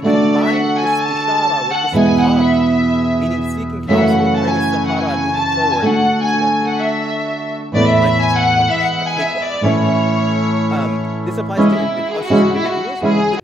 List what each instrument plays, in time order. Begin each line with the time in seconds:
0.02 nylon-string guitar D3 A3 D4 F#4, bandoneon D4 F#4 A4, violin section D5
0.42 violin section E5
0.54 violin section F#5
0.77 violin section G#5
1.01 violin section A5
1.73 violin section F#5
1.92 nylon-string guitar E2 B2 E3 G#3 B3, bandoneon B3 E4 G#4
1.96 nylon-string guitar E4, violin section G#5
2.20 violin section F#5
2.44 violin section E5
3.88 nylon-string guitar F#2 C#3 E3 A3 C#4 F#4, bandoneon A3 E4 F#4, violin section E5
3.99 violin section F#5
4.35 violin section A5
4.48 violin section G#5
4.86 violin section F#5
4.98 violin section G#5
5.34 violin section A5
5.72 violin section G#5
5.81 nylon-string guitar D3 A3 D4, bandoneon A3 D4 F#4, violin section F#5
5.85 nylon-string guitar F#4
6.21 violin section G#5
6.68 violin section F#5
6.79 violin section E5
7.72 nylon-string guitar E2 A2 E3 A3 B3, bandoneon A3 B3 E4, violin section D5
7.76 nylon-string guitar E4
7.87 violin section E5
8.22 violin section G#5
8.35 violin section F#5
8.67 bandoneon G#3 B3 E4, violin section E5
8.83 violin section F#5
9.05 violin section G#5
9.18 violin section E5
9.42 violin section D5
9.61 nylon-string guitar A2 E3 A3 C#4, bandoneon A3 C#4 E4
9.65 nylon-string guitar E4, violin section C#5
11.56 nylon-string guitar C#3 E3 G#3 C#4 E4, bandoneon G#3 C#4 E4, violin section C#4
11.71 violin section E4
12.06 violin section G#4
12.22 violin section F#4
12.30 nylon-string guitar C#3 E3 G#3 C#4 E4, bandoneon G#3 C#4 E4
12.56 violin section E4
12.67 violin section F#4
13.01 nylon-string guitar C#3 E3 G#3 C#4 E4, bandoneon G#3 C#4 E4, violin section G#4